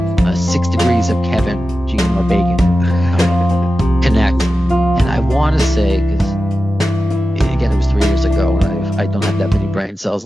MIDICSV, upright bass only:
0, 0, Header, 1, 2, 480
1, 0, Start_track
1, 0, Tempo, 603015
1, 135, Time_signature, 4, 2, 24, 8
1, 7820, End_track
2, 0, Start_track
2, 0, Title_t, "Upright bass"
2, 0, Program_c, 0, 32
2, 0, Note_on_c, 0, 43, 77
2, 109, Note_off_c, 0, 43, 0
2, 144, Note_on_c, 0, 41, 79
2, 1066, Note_off_c, 0, 41, 0
2, 1100, Note_on_c, 0, 36, 74
2, 2024, Note_off_c, 0, 36, 0
2, 2058, Note_on_c, 0, 41, 81
2, 2983, Note_off_c, 0, 41, 0
2, 3018, Note_on_c, 0, 36, 73
2, 3943, Note_off_c, 0, 36, 0
2, 3975, Note_on_c, 0, 36, 85
2, 4902, Note_off_c, 0, 36, 0
2, 4933, Note_on_c, 0, 43, 80
2, 5861, Note_off_c, 0, 43, 0
2, 5893, Note_on_c, 0, 36, 89
2, 6821, Note_off_c, 0, 36, 0
2, 6856, Note_on_c, 0, 43, 67
2, 7782, Note_off_c, 0, 43, 0
2, 7820, End_track
0, 0, End_of_file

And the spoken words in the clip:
uh, six degrees of Kevin GNR Bacon kind of connect. And I want to say because again, it was three years ago, and I I don't have that many brain cells